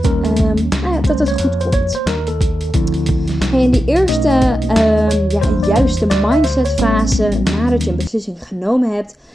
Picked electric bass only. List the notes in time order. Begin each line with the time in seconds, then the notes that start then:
0.04 D#2
0.72 C#2
1.39 F2
1.94 muted picked electric bass stroke
2.06 D#2
2.74 D2
3.41 C2
4.09 B1
4.76 D#2
5.44 E2
6.11 D2
6.79 A1
7.45 D#2